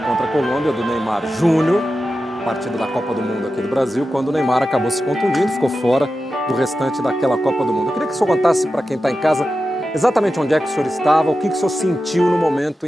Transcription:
Already playing: A2
0.03 A3 A4
0.43 C5
0.81 C5
1.22 A3
1.59 B2 D5
2.01 G4
2.40 G3
2.78 B4
3.18 G3
3.57 G3
3.96 C3
4.37 G4
4.55 G4
4.75 G3 F#4
5.14 A2 G4
5.53 B2
5.74 B4
5.84 B4
5.92 C3 C5
6.31 D3 F#4 A4 D5
6.71 A4
7.09 F#4
7.49 A4
7.89 D5
8.27 F#4
8.65 A2
9.06 G4
9.24 G4
9.44 A3 F#4
9.82 E4
10.24 C4
10.60 A3 G4
10.99 D3 F#4
11.80 A3
12.19 A4

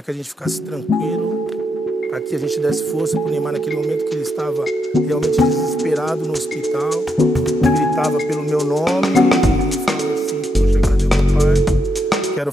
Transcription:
0.45 E3 A3 C#4 F#4, shaker
0.63 shaker
0.75 shaker
0.88 E3 A3 C#4 E4 G#5, shaker
1.02 A4, shaker
1.19 shaker
1.31 shaker
1.46 F#4, shaker
1.58 A4, shaker
1.76 shaker
1.86 F#4, shaker
2.03 claves, shaker
2.15 shaker
2.31 E4, shaker
2.42 A4, shaker
2.59 shaker
2.69 E3 A3 C#4 F#4, shaker
2.87 F#4, shaker
2.99 A4, shaker
3.13 E3 A3 C#4 G#5, shaker
3.27 F#4, shaker
3.43 shaker
3.55 shaker
3.71 E4, claves, shaker
3.83 A4, shaker
3.99 shaker
4.11 shaker
4.27 F#4, shaker
4.39 A4, shaker
4.55 shaker
4.66 F#4, claves, shaker
4.83 shaker
4.94 D#3 B3 C#4 F#4, shaker
5.11 D#4, shaker
5.23 A4, cajon slap, shaker
5.38 D#3 B3 C#4 G#5, cajon bass, cajon slap, shaker
5.51 shaker
5.67 F#4, shaker
5.79 A4, shaker
5.96 shaker
6.07 F#4, shaker
6.24 shaker
6.34 cajon slap, shaker
6.51 D#4, claves, shaker
6.63 A4, shaker
6.80 shaker
6.92 shaker
7.07 F#4, cajon slap, shaker
7.18 D#3 B3 C#4 F#4 A4, shaker
7.35 cajon bass, shaker
7.46 F#4, cajon slap, shaker
7.61 D#3 B3 C#4, cajon bass, cajon slap, shaker
7.65 G#5
7.76 shaker
7.91 D#4, shaker
8.03 A4, shaker
8.19 claves, shaker
8.32 shaker
8.48 F#4, shaker
8.59 G#4, shaker
8.76 shaker
8.87 C#4, cross-stick, shaker
9.03 cross-stick, shaker
9.14 D#3 B3 C#4 F#4, claves, shaker
9.31 F#5, cross-stick, shaker
9.43 F#1 F#4, kick, closed hi-hat, shaker
9.61 shaker
9.71 closed hi-hat, shaker
9.87 E4, cross-stick, closed hi-hat, claves, shaker
9.99 A4, closed hi-hat, shaker
10.16 shaker
10.28 shaker
10.44 F#4, closed hi-hat, shaker
10.55 F#1 A4, closed hi-hat, shaker
10.72 shaker
10.83 F#4, kick, closed hi-hat, shaker
10.99 closed hi-hat, shaker
11.11 cross-stick, closed hi-hat, shaker
11.28 E4, shaker
11.39 A4, shaker
11.56 closed hi-hat, shaker
11.67 F#1, kick, closed hi-hat, shaker
11.84 F#4, shaker
11.95 A4, closed hi-hat, shaker
12.12 cross-stick, closed hi-hat, shaker
12.23 F#4, closed hi-hat, shaker

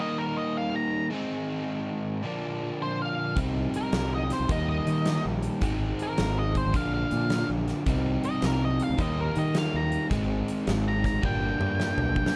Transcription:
0.00 D#3 G3 A#3 D#4 D#5
0.19 A#4
0.37 D#5
0.57 F5
0.76 A#5
1.10 G#2 D#3 G#3 C4 D#4
2.23 A#2 D3 F3 A#3
2.27 D4
2.82 C5
3.02 F5
3.36 C2 C3 G3 C4 D#4, kick, closed hi-hat
3.74 A#4, closed hi-hat
3.93 C2, snare, closed hi-hat
4.15 D#5
4.30 C5, snare, closed hi-hat
4.40 C2
4.48 D#2 D#3 G3 A#3 D#4 D#5, kick, closed hi-hat
4.69 D#5
4.87 D#3, closed hi-hat
5.05 snare, closed hi-hat
5.25 A#1
5.42 closed hi-hat
5.61 G#1 G#2 D#3 G#3 C4 D#4, kick, closed hi-hat
5.99 A#4, closed hi-hat
6.18 G#1, snare, closed hi-hat
6.38 D#5
6.55 C5, kick, closed hi-hat
6.66 G#1
6.73 A#1 A#2 D3 F3 A#3 D4 F5, kick, closed hi-hat
6.94 F5
7.11 A#2, closed hi-hat
7.30 snare, closed hi-hat
7.50 A#1
7.68 snare, closed hi-hat
7.86 C2 C3 G3 C4 D#4, kick, closed hi-hat
8.24 D#5, closed hi-hat
8.42 C2 A#4, snare, closed hi-hat
8.65 D#5
8.80 F5, closed hi-hat
8.90 D2
8.97 D#2 D#3 G3 A#3, kick, closed hi-hat
9.01 D#4 D#5
9.21 A#4
9.35 D#3 D#5, closed hi-hat
9.55 F5, snare, closed hi-hat
9.74 D#2 A#5
9.92 closed hi-hat
10.10 G#1 G#2 D#3 G#3 C4, kick, closed hi-hat
10.14 D#4
10.48 closed hi-hat
10.67 G#1, snare, closed hi-hat
10.88 A#5
11.04 A#5, kick, snare, closed hi-hat
11.14 G#1
11.22 G1 G2 D3 G3 A#3 D4 G5, kick, high tom
11.59 G2, mid tom
11.80 snare
11.98 B1, mid tom
12.16 kick
12.26 snare

